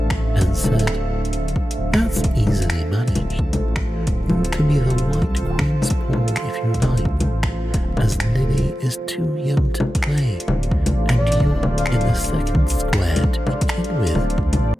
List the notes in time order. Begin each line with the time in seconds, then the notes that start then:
Already playing: A1 A3 D4 A4 C5 E5 F5
0.10 finger snap, kick
0.41 D1, kick, closed hi-hat
0.64 low bongo
0.79 closed hi-hat
0.87 finger snap, closed hi-hat
1.25 D1, closed hi-hat
1.33 closed hi-hat
1.48 closed hi-hat
1.56 kick
1.71 closed hi-hat
1.78 D1
1.94 finger snap, kick
2.16 low bongo
2.23 D1 F4 C5, kick, closed hi-hat
2.47 low bongo
2.62 closed hi-hat
2.70 finger snap, closed hi-hat
3.08 kick, closed hi-hat
3.15 D1, closed hi-hat, low bongo
3.30 closed hi-hat
3.39 D2, kick
3.53 closed hi-hat, low bongo
3.61 A1
3.76 finger snap, kick
4.07 D1, kick, closed hi-hat
4.29 low bongo
4.44 closed hi-hat
4.52 finger snap, closed hi-hat
4.90 D1, closed hi-hat
4.98 closed hi-hat
5.13 closed hi-hat
5.22 C2, kick
5.37 closed hi-hat
5.44 D1
5.59 finger snap, kick
5.82 low bongo
5.90 kick, closed hi-hat
6.13 low bongo
6.28 closed hi-hat
6.36 finger snap, closed hi-hat
6.74 kick, closed hi-hat
6.81 D1, closed hi-hat, low bongo
6.97 closed hi-hat
7.05 D2, kick
7.20 closed hi-hat, low bongo
7.28 A1
7.43 finger snap, kick
7.74 D1, kick, closed hi-hat
7.97 low bongo
8.12 kick, closed hi-hat
8.20 finger snap, closed hi-hat
8.57 D1, closed hi-hat
9.56 D4 A4 C5 D5 F5, kick
9.80 low bongo
9.95 kick, closed hi-hat
10.03 finger snap
10.18 closed hi-hat
10.40 closed hi-hat
10.48 D1, low bongo
10.63 closed hi-hat
10.71 D2, kick
10.86 closed hi-hat, low bongo
10.94 A1
11.09 finger snap, closed hi-hat
11.17 D5
11.32 closed hi-hat
11.40 D1, kick
11.63 low bongo
11.78 F5, closed hi-hat
11.86 finger snap
12.01 closed hi-hat
12.09 kick
12.24 D1, closed hi-hat
12.47 closed hi-hat
12.55 C2, kick
12.70 closed hi-hat
12.78 D1
12.93 finger snap, kick, closed hi-hat
13.16 closed hi-hat, low bongo
13.24 D5, kick
13.47 low bongo
13.61 kick, closed hi-hat
13.69 finger snap
13.84 closed hi-hat
14.07 closed hi-hat
14.15 D1, low bongo
14.30 closed hi-hat
14.38 D2, kick
14.53 closed hi-hat, low bongo
14.60 A1